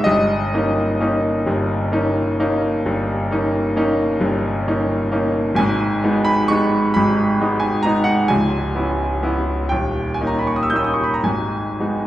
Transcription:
0.04 0.52 G1 medium
0.04 0.52 G2 medium
0.04 5.10 D#5 medium
0.54 0.96 A#3 soft
0.54 0.96 C#4 soft
0.54 0.97 D#4 medium
1.00 1.42 A#3 soft
1.00 1.42 C#4 medium
1.00 1.42 D#4 medium
1.46 1.91 G1 medium
1.46 1.91 G2 medium
1.92 2.35 A#3 soft
1.92 2.35 C#4 soft
1.92 2.35 D#4 medium
2.40 2.82 A#3 medium
2.40 2.82 C#4 soft
2.40 2.82 D#4 medium
2.86 3.30 G1 medium
2.86 3.30 G2 medium
3.31 3.72 A#3 medium
3.31 3.72 C#4 medium
3.31 3.72 D#4 medium
3.76 4.16 A#3 medium
3.76 4.17 C#4 medium
3.76 4.17 D#4 medium
4.21 4.64 G1 medium
4.21 4.64 G2 medium
4.67 5.08 A#3 soft
4.67 5.09 C#4 soft
4.67 5.09 D#4 medium
5.12 5.54 A#3 medium
5.12 5.54 C#4 medium
5.12 5.54 D#4 medium
5.55 6.01 G#1 medium
5.55 6.03 G#2 medium
5.55 6.26 G#5 medium
6.03 6.46 G#3 soft
6.03 6.46 B3 soft
6.03 6.46 D#4 medium
6.25 6.49 B5 medium
6.48 6.91 G#3 soft
6.48 6.91 B3 medium
6.48 6.91 D#4 medium
6.48 6.94 C#6 medium
6.94 7.38 G#1 medium
6.94 7.39 G#2 medium
6.94 7.61 B5 medium
7.40 7.80 G#3 soft
7.40 7.80 B3 soft
7.40 7.80 D#4 soft
7.60 7.82 G#5 medium
7.83 8.25 G#3 soft
7.83 8.25 B3 soft
7.83 8.25 D#4 medium
7.83 8.05 A#5 medium
8.04 8.27 F#5 medium
8.28 8.74 C#1 medium
8.28 8.74 C#2 medium
8.28 9.70 G#5 medium
8.75 9.17 B3 soft
8.75 9.18 C#4 soft
8.75 9.18 E4 soft
9.22 9.67 B3 soft
9.22 9.67 C#4 soft
9.22 9.67 E4 medium
9.69 10.21 D#1 soft
9.69 10.21 D#2 medium
9.69 10.16 G5 medium
10.14 10.29 G#5 medium
10.21 10.69 A#3 soft
10.21 10.69 C#4 soft
10.21 10.69 D#4 soft
10.27 10.40 A#5 soft
10.39 10.50 B5 soft
10.47 10.57 C#6 medium
10.56 10.65 D#6 medium
10.63 10.71 E6 medium
10.70 11.20 A#3 soft
10.70 11.21 C#4 soft
10.70 11.21 D#4 soft
10.70 10.79 G6 medium
10.76 10.86 E6 medium
10.84 10.94 D#6 medium
10.93 11.04 C#6 soft
11.04 11.14 B5 soft
11.14 11.25 A#5 soft
11.23 11.76 G#1 soft
11.23 11.78 G#2 soft
11.23 12.07 G#5 medium
11.80 12.07 G#3 soft
11.80 12.07 B3 soft
11.80 12.07 D#4 soft

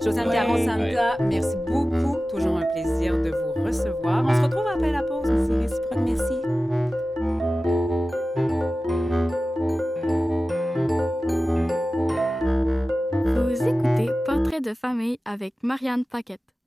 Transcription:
0.01 0.21 F2 medium
0.01 0.18 E4 medium
0.25 0.42 C5 medium
0.48 0.68 F2 medium
0.48 0.83 E4 medium
0.72 0.92 F2 medium
0.96 1.13 C5 medium
1.19 1.29 C3 medium
1.19 1.37 E4 medium
1.31 1.51 F2 medium
1.43 1.60 C5 medium
1.66 1.86 E2 medium
1.66 2.02 E4 medium
1.90 2.10 E2 medium
2.13 2.31 C5 medium
2.37 2.57 D2 medium
2.37 2.55 E4 medium
2.62 2.79 E5 medium
2.84 3.05 C2 medium
2.84 3.20 E4 medium
3.08 3.29 C2 medium
3.33 3.50 C5 medium
3.56 3.66 G2 medium
3.56 3.74 E4 medium
3.68 3.88 C2 medium
3.79 3.97 C5 medium
4.03 4.24 B2 medium
4.03 4.39 E4 medium
4.27 4.48 B2 medium
4.52 4.69 C5 medium
4.75 4.95 C2 medium
4.75 4.93 E4 medium
5.00 5.17 C5 medium
5.23 5.43 C2 medium
5.23 5.59 E4 medium
5.48 5.68 C2 medium
5.71 5.89 C5 medium
5.95 6.05 G2 medium
5.95 6.13 E4 medium
6.07 6.28 C2 medium
6.19 6.37 C5 medium
6.43 6.64 B2 medium
6.43 6.79 E4 medium
6.68 6.88 B2 medium
6.92 7.10 C5 medium
7.16 7.38 D2 medium
7.16 7.34 E4 medium
7.40 7.62 E2 medium
7.40 7.58 E5 medium
7.64 7.84 F2 medium
7.64 8.00 F4 medium
7.88 8.09 F2 medium
8.13 8.30 C5 medium
8.36 8.47 C3 medium
8.36 8.54 E4 medium
8.48 8.69 F2 medium
8.61 8.78 C5 medium
8.84 9.05 E2 medium
8.84 9.20 F4 medium
9.08 9.29 E2 medium
9.33 9.50 C5 medium
9.56 9.76 F2 medium
9.56 9.74 E4 medium
9.79 9.97 C5 medium
10.03 10.24 F2 medium
10.03 10.39 E4 medium
10.28 10.48 F2 medium
10.50 10.68 C5 medium
10.75 10.85 C3 medium
10.75 10.93 E4 medium
10.87 11.07 F2 medium
10.99 11.16 C5 medium
11.22 11.42 E2 medium
11.22 11.57 E4 medium
11.46 11.66 E2 medium
11.69 11.87 C5 medium
11.93 12.14 F2 medium
11.93 12.11 E4 medium
12.17 12.35 E5 medium
12.41 12.61 C2 medium
12.41 12.76 E4 medium
12.65 12.85 C2 medium
12.89 13.06 C5 medium
13.12 13.22 G2 medium
13.12 13.30 E4 medium
13.24 13.44 C2 medium
13.36 13.53 C5 medium
13.59 13.79 B2 medium
13.59 13.95 E4 medium
13.83 14.03 B2 medium
14.07 14.25 C5 medium
14.30 14.51 C2 medium
14.30 14.48 E4 medium

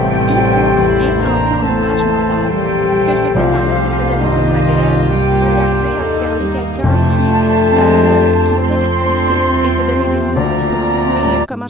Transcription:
0.00 2.44 A1 medium
0.00 2.48 A1 medium
0.00 3.35 C3 medium
0.00 0.76 E3 medium
0.00 1.17 G3 medium
0.00 0.74 A3 medium
0.00 0.76 C4 medium
0.00 1.20 G4 medium
0.00 1.59 A4 medium
0.00 1.59 C5 medium
0.00 0.89 G5 loud
0.19 1.92 E3 medium
0.48 2.20 C4 medium
0.76 2.49 E2 medium
0.76 1.61 E3 medium
0.76 1.61 C4 medium
0.76 1.20 E4 medium
0.76 3.38 G4 medium
1.05 2.77 C5 medium
1.19 1.62 A#3 medium
1.19 1.63 A#3 medium
1.19 1.62 D4 medium
1.19 1.62 A#5 loud
1.34 2.49 A4 medium
1.62 2.04 E3 medium
1.62 2.48 A3 medium
1.62 3.34 C4 medium
1.62 2.47 C4 medium
1.62 2.49 A4 medium
1.62 2.48 A4 medium
1.62 2.47 C5 medium
1.62 2.48 A5 medium
1.93 3.39 E3 medium
2.05 2.48 E3 medium
2.21 3.92 C4 medium
2.48 3.33 A#1 medium
2.48 3.34 G3 medium
2.48 3.35 G3 medium
2.48 2.92 A#3 medium
2.48 3.35 G4 medium
2.48 3.06 A4 medium
2.48 3.38 A4 medium
2.48 3.33 C5 medium
2.48 3.34 G5 loud
2.79 4.50 C5 medium
2.92 3.35 A3 medium
3.07 3.39 A4 medium
3.35 5.92 C2 medium
3.35 6.80 C2 medium
3.35 4.61 C3 medium
3.35 5.08 C3 medium
3.35 4.21 F3 medium
3.35 4.20 A3 medium
3.35 3.77 C4 medium
3.35 4.20 C4 medium
3.35 4.20 F4 medium
3.35 4.22 G4 medium
3.35 4.20 C5 medium
3.35 4.20 F5 loud
3.64 5.37 G3 medium
3.79 5.96 F4 medium
3.93 5.66 C4 medium
4.21 6.84 G2 soft
4.21 5.08 D#3 medium
4.21 5.09 G3 medium
4.21 6.80 A#3 medium
4.21 5.09 D#4 medium
4.21 5.07 G4 medium
4.21 4.79 A#4 medium
4.21 5.07 C5 medium
4.21 5.09 D#5 loud
4.52 6.24 C5 medium
4.80 5.94 A#4 medium
5.09 6.82 C3 medium
5.09 5.96 G3 medium
5.09 5.97 A#3 medium
5.09 6.53 G4 medium
5.09 5.96 G4 medium
5.09 6.53 C5 medium
5.09 5.94 G5 medium
5.67 9.57 C4 medium
5.96 6.81 D#2 medium
5.96 6.84 D#4 medium
5.96 6.40 A4 medium
5.96 6.53 A#4 medium
6.25 7.70 C5 medium
6.41 6.83 G3 medium
6.54 6.87 A#4 medium
6.83 8.11 F2 medium
6.83 9.47 F2 medium
6.83 9.43 F2 medium
6.83 10.73 C3 medium
6.83 7.27 F3 medium
6.83 8.55 A3 medium
6.83 7.71 A3 medium
6.83 8.56 D4 medium
6.83 8.56 F4 medium
6.83 8.56 A4 loud
6.83 8.55 C5 medium
6.83 8.56 A5 loud
7.28 7.70 F3 medium
7.42 9.17 F4 medium
7.72 9.47 C3 medium
7.72 8.15 F3 medium
7.72 8.59 C4 medium
8.01 9.76 F5 medium
8.17 9.48 A3 medium
8.30 9.46 C5 medium
8.59 9.03 C4 medium
8.59 10.35 C4 medium
8.59 9.46 C4 medium
8.59 10.32 F4 medium
8.59 10.32 C5 medium
8.59 10.36 C5 medium
8.59 10.12 C6 loud
9.04 9.47 D4 medium
9.18 10.93 F4 medium
9.47 10.35 E2 medium
9.47 10.34 G3 medium
9.47 10.35 A3 medium
9.47 11.23 C4 medium
9.77 11.47 F5 medium
10.07 10.39 C5 medium
10.35 11.47 D2 medium
10.35 11.47 D3 medium
10.35 10.79 F3 medium
10.35 11.47 A3 medium
10.35 11.47 A#3 medium
10.35 11.47 F4 medium
10.35 11.47 D5 medium
10.35 11.47 A#5 loud
10.80 11.23 F3 medium
10.94 11.47 F4 medium
11.24 11.47 A2 soft
11.24 11.47 G3 medium
11.24 11.47 D4 medium

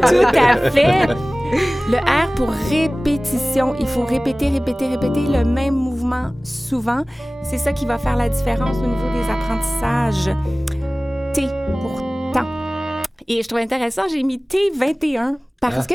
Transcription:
0.00 0.79 G1 medium
0.00 0.80 D#3 soft
0.00 0.83 G3 soft
0.00 0.82 A#3 soft
0.00 0.43 C4 medium
0.00 0.83 C4 soft
0.00 0.83 D4 soft
0.00 0.83 D#4 soft
0.00 0.84 F4 medium
0.00 0.84 G4 soft
0.41 0.67 F4 medium
0.66 0.91 D4 medium
0.82 2.30 F1 medium
0.82 2.63 D#3 soft
0.82 2.63 G#3 soft
0.82 2.63 A#3 soft
0.82 2.63 C4 soft
0.87 1.12 D#4 medium
0.87 2.64 G4 soft
1.11 1.34 G4 medium
1.32 1.58 A#4 loud
1.57 1.81 G4 medium
1.80 2.04 G#4 medium
2.03 2.25 F4 medium
2.24 2.50 G4 medium
2.34 2.61 A1 medium
2.48 2.71 D#4 medium
2.62 3.78 A#1 medium
2.62 4.43 F3 soft
2.62 4.43 G#3 soft
2.62 4.44 C4 soft
2.62 4.44 D4 soft
2.62 4.44 G4 soft
2.69 2.93 D4 medium
2.91 3.13 F3 medium
3.12 3.38 G#3 medium
3.36 3.58 C4 medium
3.57 3.84 D4 medium
3.81 4.10 C2 soft
3.81 4.03 C4 medium
4.02 4.28 A#3 medium
4.13 4.41 D2 medium
4.27 4.50 A3 medium
4.43 5.29 D#2 medium
4.49 5.96 G3 medium
5.01 8.02 D3 medium
5.01 8.02 G3 medium
5.01 8.03 A#3 medium
5.01 8.04 D4 medium
5.05 8.04 F4 medium
5.34 6.19 D2 medium
6.22 7.38 A#1 medium
7.19 8.10 D4 medium
7.42 7.70 D2 medium
7.72 8.00 G1 medium
8.03 9.80 F#1 medium
8.09 8.65 C#4 medium
8.57 11.64 E3 medium
8.57 10.43 G#3 soft
8.62 11.67 A#3 soft
8.62 11.68 C#4 soft
8.62 9.92 E4 loud
8.68 11.69 F#4 soft
9.84 11.63 C#2 medium
9.90 10.48 D#4 medium
10.45 11.67 G#3 soft
10.45 11.68 E4 soft
10.45 11.67 C5 soft
10.82 11.75 C#4 medium
11.67 13.06 F2 medium
11.67 13.06 G3 soft
11.67 13.06 A3 soft
11.67 13.06 C4 soft
11.67 13.06 F4 soft
11.67 13.06 D5 soft
11.73 12.34 C4 medium
12.32 13.06 D#4 loud

